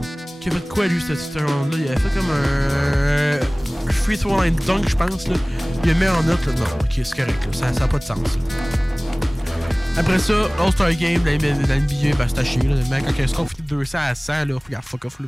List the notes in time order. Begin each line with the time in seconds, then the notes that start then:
Already playing: E3 B3 B4 F#5
0.03 D4, closed hi-hat, cabasa
0.17 D4, cabasa
0.27 open hi-hat, cabasa
0.42 closed hi-hat, cabasa
0.51 snare, closed hi-hat, cabasa
0.65 cabasa
0.75 B3, open hi-hat, cabasa
0.90 closed hi-hat, cabasa
0.99 closed hi-hat, swell, cabasa
1.14 cabasa
1.24 open hi-hat, cabasa
1.39 finger snap, closed hi-hat, cabasa
1.48 snare, closed hi-hat, cabasa
1.62 cabasa
1.72 finger snap, open hi-hat, cabasa
1.87 closed hi-hat, cabasa
1.96 E1 G4 E5, kick, closed hi-hat, cabasa
2.11 cabasa
2.20 open hi-hat, cabasa
2.35 E1, closed hi-hat, cabasa
2.44 kick, snare, closed hi-hat, cabasa
2.60 E4, cabasa
2.69 D2 E4, open hi-hat, cabasa
2.84 D4, closed hi-hat, cabasa
2.93 D4, kick, closed hi-hat, cabasa
3.08 cabasa
3.17 open hi-hat, cabasa
3.32 finger snap, closed hi-hat, cabasa
3.42 G1, kick, snare, closed hi-hat, cabasa
3.66 E1, finger snap, open hi-hat, cabasa
3.80 closed hi-hat, cabasa
3.90 G4, kick, closed hi-hat, cabasa
4.04 G4, cabasa
4.14 open hi-hat, cabasa
4.29 E1, closed hi-hat, cabasa
4.38 kick, snare, closed hi-hat, cabasa
4.53 cabasa
4.62 E1, open hi-hat, cabasa
4.77 closed hi-hat, cabasa
4.87 kick, closed hi-hat, cabasa
5.02 cabasa
5.11 open hi-hat, cabasa
5.26 E1, finger snap, closed hi-hat, cabasa
5.34 kick, snare, closed hi-hat, cabasa
5.50 E1
5.59 finger snap, open hi-hat, cabasa
5.74 E1, closed hi-hat, cabasa
5.83 E1 G4, kick, closed hi-hat, cabasa
5.98 cabasa
6.07 open hi-hat, cabasa
6.22 E1, closed hi-hat, cabasa
6.32 kick, snare, closed hi-hat, cabasa
6.47 E4, cabasa
6.56 D2 E4, open hi-hat, cabasa
6.70 closed hi-hat, cabasa
6.80 kick, closed hi-hat, cabasa
6.95 cabasa
7.04 open hi-hat, cabasa
7.19 E4, finger snap, closed hi-hat, cabasa
7.29 G1 E4, kick, snare, closed hi-hat, cabasa
7.53 E1, finger snap, open hi-hat, cabasa
7.67 closed hi-hat, cabasa
7.77 D4, kick, closed hi-hat, cabasa
7.92 D4, cabasa
8.01 open hi-hat, cabasa
8.16 E1, closed hi-hat, cabasa
8.25 kick, snare, closed hi-hat, cabasa
8.40 cabasa
8.50 E1 B3, open hi-hat, cabasa
8.65 closed hi-hat, cabasa
8.73 E1, kick, closed hi-hat, cabasa
8.88 cabasa
8.98 E1, open hi-hat, cabasa
9.13 finger snap, closed hi-hat, cabasa
9.22 E1, kick, snare, closed hi-hat, cabasa
9.37 cabasa
9.46 E2, finger snap, open hi-hat, cabasa
9.61 closed hi-hat, cabasa
9.71 E1 G4 F#5, kick, closed hi-hat, ride, cabasa
9.85 cabasa
9.94 open hi-hat, ride, cabasa
10.09 E1, closed hi-hat, cabasa
10.19 kick, snare, closed hi-hat, ride, cabasa
10.34 E4, cabasa
10.43 D2 E4, open hi-hat, ride, cabasa
10.58 D4, closed hi-hat, cabasa
10.67 D4, kick, closed hi-hat, ride, cabasa
10.82 cabasa
10.91 open hi-hat, ride, cabasa
11.06 finger snap, closed hi-hat, cabasa
11.16 G1, kick, snare, closed hi-hat, ride, cabasa
11.40 E1, finger snap, open hi-hat, ride, cabasa
11.55 closed hi-hat, cabasa
11.64 G4, kick, closed hi-hat, ride, cabasa
11.78 G4, cabasa
11.88 open hi-hat, ride, cabasa
12.03 E1, closed hi-hat, cabasa
12.12 kick, snare, closed hi-hat, ride, cabasa
12.27 cabasa
12.37 E1, open hi-hat, ride, cabasa
12.51 closed hi-hat, cabasa
12.61 kick, closed hi-hat, ride, cabasa
12.76 cabasa
12.85 open hi-hat, ride, cabasa
12.99 E1, finger snap, closed hi-hat, cabasa
13.09 kick, snare, closed hi-hat, ride, cabasa
13.24 E1
13.34 finger snap, open hi-hat, ride, cabasa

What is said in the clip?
qui a fait quoi lui, ce, ce round-là? Il a fait comme un. Free throw line dunk, je pense. Là. Il a mis en note, là. Non, ok, c'est correct, là. Ça n'a pas de sens, là. Après ça, All-Star Game de la, la NBA, bah c'est à chier, là. Le mec, quand le score finit de 200 à 100, là, regarde, fuck off, là,